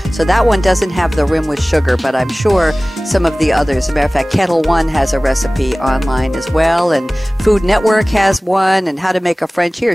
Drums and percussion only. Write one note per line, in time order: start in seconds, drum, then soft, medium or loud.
0.05 kick loud
0.05 low conga medium
0.05 shaker medium
0.21 shaker soft
0.36 low bongo medium
0.36 shaker medium
0.52 shaker loud
0.66 high bongo medium
0.66 shaker medium
0.82 finger snap medium
0.82 cross-stick medium
0.82 shaker medium
0.96 kick medium
0.96 high bongo medium
0.96 shaker medium
1.12 finger snap medium
1.12 cross-stick loud
1.12 low bongo medium
1.12 shaker loud
1.27 kick medium
1.27 low conga medium
1.27 shaker medium
1.43 shaker medium
1.57 finger snap medium
1.57 kick medium
1.57 cross-stick medium
1.57 low bongo medium
1.57 shaker soft
1.74 shaker medium
1.89 snare medium
1.89 high bongo medium
1.89 shaker medium
1.99 snare medium
2.04 low bongo medium
2.04 shaker medium
2.19 mid tom medium
2.19 high bongo medium
2.19 low conga medium
2.19 shaker medium
2.29 snare medium
2.35 shaker medium
2.40 floor tom medium
2.50 kick loud
2.50 crash medium
2.50 low conga medium
2.50 shaker medium
2.66 shaker soft
2.80 shaker medium
2.97 shaker medium
3.11 kick medium
3.11 high bongo medium
3.11 shaker medium
3.27 finger snap medium
3.27 cross-stick medium
3.27 shaker medium
3.42 kick loud
3.42 high bongo medium
3.42 shaker medium
3.57 finger snap medium
3.57 cross-stick medium
3.57 low bongo medium
3.57 shaker medium
3.72 kick medium
3.72 low conga medium
3.72 shaker medium
3.88 shaker medium
4.02 finger snap medium
4.02 kick medium
4.02 cross-stick medium
4.02 low bongo medium
4.02 shaker soft
4.19 shaker medium
4.33 finger snap medium
4.33 cross-stick loud
4.33 high bongo medium
4.33 shaker medium
4.49 low bongo medium
4.49 shaker medium
4.64 finger snap medium
4.64 cross-stick medium
4.64 high bongo medium
4.64 low conga medium
4.64 shaker medium
4.80 shaker medium
4.95 kick loud
4.95 low conga medium
4.95 shaker medium
5.11 shaker soft
5.25 shaker medium
5.42 shaker medium
5.56 kick medium
5.56 high bongo medium
5.56 shaker medium
5.72 finger snap medium
5.72 cross-stick medium
5.72 shaker medium
5.86 high bongo medium
5.86 shaker medium
6.02 finger snap medium
6.02 cross-stick loud
6.02 low bongo medium
6.02 shaker medium
6.17 kick medium
6.17 low conga medium
6.17 shaker medium
6.33 shaker medium
6.47 finger snap medium
6.47 kick loud
6.47 cross-stick loud
6.47 low bongo medium
6.47 shaker soft
6.64 shaker medium
6.78 finger snap medium
6.78 cross-stick loud
6.78 high bongo medium
6.78 shaker medium
6.94 low bongo medium
6.94 shaker medium
7.09 finger snap medium
7.09 cross-stick medium
7.09 high bongo medium
7.09 low conga medium
7.09 shaker medium
7.25 shaker medium
7.40 kick loud
7.40 low conga medium
7.40 shaker medium
7.56 shaker soft
7.70 shaker medium
7.87 shaker loud
8.01 kick medium
8.01 high bongo medium
8.01 shaker medium
8.17 finger snap medium
8.17 cross-stick medium
8.17 shaker medium
8.31 kick medium
8.31 high bongo medium
8.31 shaker medium